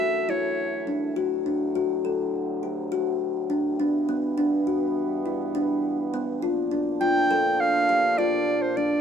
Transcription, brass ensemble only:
0.00 1.13 F#2 medium
0.00 1.13 E3 medium
0.00 1.13 A3 medium
1.14 3.76 D2 medium
1.14 3.76 A2 medium
1.14 3.76 F#3 medium
3.78 6.39 G2 medium
3.78 6.40 E3 medium
3.78 6.40 B3 medium
6.43 9.00 A#2 medium
6.43 9.00 F3 medium
6.43 9.00 D4 medium

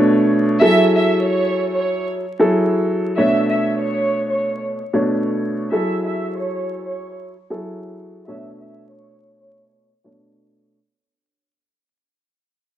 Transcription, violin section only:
0.61 0.90 E5 loud
0.95 1.23 E5 medium
1.25 1.73 C#5 medium
1.76 2.05 C#5 medium
3.19 3.47 E5 loud
3.50 3.78 E5 medium
3.81 4.28 C#5 loud
4.31 4.60 C#5 medium
5.72 6.01 E5 loud
6.04 6.33 E5 medium
6.36 6.83 C#5 medium
6.86 7.15 C#5 medium
8.27 8.56 E5 loud
8.59 8.88 E5 medium
8.91 9.39 C#5 medium
9.42 9.71 C#5 medium

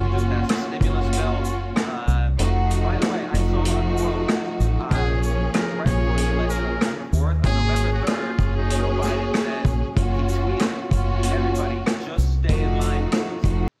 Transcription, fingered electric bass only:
0.00 0.43 F#1 loud
0.81 1.72 F#1 medium
2.08 2.36 C2 loud
2.39 2.95 F1 loud
3.34 4.24 F1 medium
4.60 4.77 A1 medium
4.91 5.48 A#1 loud
5.86 6.77 A#1 loud
7.13 7.41 D#2 loud
7.44 8.00 G#1 loud
8.39 9.29 F#1 loud
9.65 9.82 A#1 loud
9.97 10.53 F#1 loud
10.91 11.82 F#1 medium
12.18 12.46 C2 loud
12.49 13.06 F1 loud
13.44 13.68 F1 medium

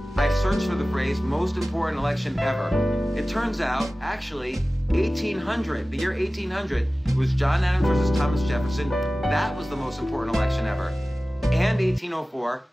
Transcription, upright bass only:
0.00 0.12 G1 medium
0.16 0.48 F#1 medium
0.51 1.93 D2 medium
1.99 2.32 B1 soft
2.35 2.69 A1 medium
2.71 4.51 G1 medium
4.56 4.88 F1 medium
4.90 6.68 D2 medium
6.72 7.04 C#2 medium
7.05 9.20 C2 medium
9.25 10.30 G1 medium
10.34 11.39 C2 medium
11.44 11.98 B1 medium

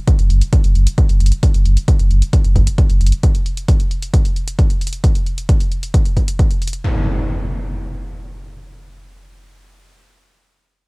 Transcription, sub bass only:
0.19 0.29 F#1 medium
0.30 0.41 F#1 loud
0.64 0.75 F#1 medium
0.75 0.86 F#1 loud
1.09 1.20 F#1 medium
1.20 1.31 F#1 loud
1.54 1.65 F#1 medium
1.65 1.77 F#1 loud
1.99 2.10 F#1 medium
2.11 2.22 F#1 loud
2.45 2.55 F#1 medium
2.56 2.67 F#1 loud
2.90 3.00 F#1 medium
3.01 3.12 F#1 loud

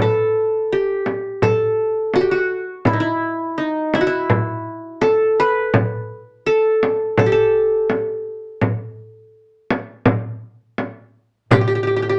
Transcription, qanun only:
0.00 1.19 A4 medium
0.00 0.74 B4 medium
0.72 1.98 G4 medium
1.43 2.60 A4 medium
2.16 2.27 F#4 medium
2.21 2.37 G4 medium
2.31 3.61 F#4 medium
2.87 2.99 E4 medium
2.93 3.06 D#4 medium
3.00 3.64 E4 medium
3.58 4.01 D#4 medium
3.95 4.06 E4 medium
4.01 5.31 F#4 medium
4.07 5.46 E4 medium
5.01 6.19 A4 medium
5.40 6.50 B4 medium
6.46 7.19 A4 medium
7.19 7.32 A4 medium
7.26 8.52 G4 medium
7.32 10.75 A4 medium
11.53 11.61 G4 medium
11.61 11.67 G4 medium
11.68 11.75 G4 medium
11.75 11.83 G4 medium
11.83 11.87 G4 medium
11.87 11.96 G4 medium
11.96 12.02 G4 medium
12.02 12.09 G4 medium
12.09 12.19 G4 medium

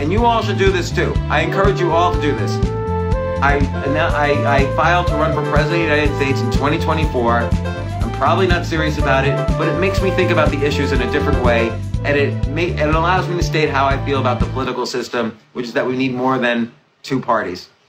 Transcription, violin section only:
0.18 0.66 G4 medium
0.18 0.66 G5 medium
0.91 1.87 E4 medium
0.91 1.87 E5 medium
2.13 2.62 G4 medium
2.13 2.62 G5 medium
2.87 3.71 A4 medium
2.87 3.71 A5 medium
3.77 3.85 E4 medium
3.77 3.85 E5 medium
3.85 3.93 F4 medium
3.85 3.93 F5 medium
3.93 4.02 G4 medium
3.93 4.02 G5 medium
4.02 4.10 A4 medium
4.02 4.10 A5 medium
4.10 4.58 B4 medium
4.10 4.58 B5 medium
4.83 5.79 C5 medium
4.83 5.79 C6 medium
6.05 6.54 B4 medium
6.05 6.53 B5 medium
6.79 7.47 A4 medium
6.79 7.47 A5 medium
7.52 7.61 A3 medium
7.52 7.61 A4 medium
7.61 7.69 B3 medium
7.61 7.69 B4 medium
7.68 7.77 C4 medium
7.68 7.77 C5 medium
7.76 7.85 D4 medium
7.76 7.85 D5 medium
7.84 7.93 E4 medium
7.84 7.93 E5 loud
7.93 8.01 F4 medium
7.93 8.01 F5 medium
8.01 8.49 G4 medium
8.01 8.49 G5 loud
8.75 9.71 A4 medium
8.75 9.71 A5 medium
9.98 10.46 G4 medium
9.98 10.46 G5 loud
10.71 11.67 E4 medium
10.71 11.67 E5 loud
11.94 12.66 C4 medium
11.94 12.66 B4 medium
11.94 12.66 E5 medium
12.67 13.88 A3 medium
12.67 13.88 G4 medium
12.67 13.88 D5 medium
13.91 14.64 E4 medium
13.91 14.64 D5 medium
13.91 14.64 G5 medium

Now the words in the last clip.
And you all should do this too. I encourage you all to do this. I, I, I filed to run for president of the United States in 2024. I'm probably not serious about it, but it makes me think about the issues in a different way, and it may, it allows me to state how I feel about the political system, which is that we need more than two parties